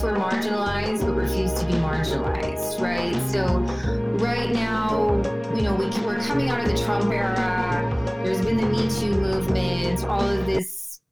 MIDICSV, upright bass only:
0, 0, Header, 1, 2, 480
1, 0, Start_track
1, 0, Key_signature, -5, "minor"
1, 0, Tempo, 705882
1, 688, Time_signature, 4, 2, 24, 8
1, 7202, End_track
2, 0, Start_track
2, 0, Title_t, "Upright bass"
2, 0, Program_c, 0, 32
2, 452, Note_on_c, 0, 30, 88
2, 567, Note_off_c, 0, 30, 0
2, 691, Note_on_c, 0, 36, 93
2, 1629, Note_off_c, 0, 36, 0
2, 1651, Note_on_c, 0, 39, 89
2, 2109, Note_off_c, 0, 39, 0
2, 2130, Note_on_c, 0, 36, 89
2, 2589, Note_off_c, 0, 36, 0
2, 2608, Note_on_c, 0, 34, 86
2, 3548, Note_off_c, 0, 34, 0
2, 4290, Note_on_c, 0, 29, 94
2, 4406, Note_off_c, 0, 29, 0
2, 4529, Note_on_c, 0, 34, 92
2, 5468, Note_off_c, 0, 34, 0
2, 5731, Note_on_c, 0, 29, 82
2, 5847, Note_off_c, 0, 29, 0
2, 5864, Note_on_c, 0, 29, 86
2, 6429, Note_off_c, 0, 29, 0
2, 6451, Note_on_c, 0, 36, 92
2, 7202, Note_off_c, 0, 36, 0
2, 7202, End_track
0, 0, End_of_file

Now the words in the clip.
who are marginalized but refuse to be marginalized, right? So, right now, you know, we, we're coming out of the Trump era. There's been the Me Too movement, all of this.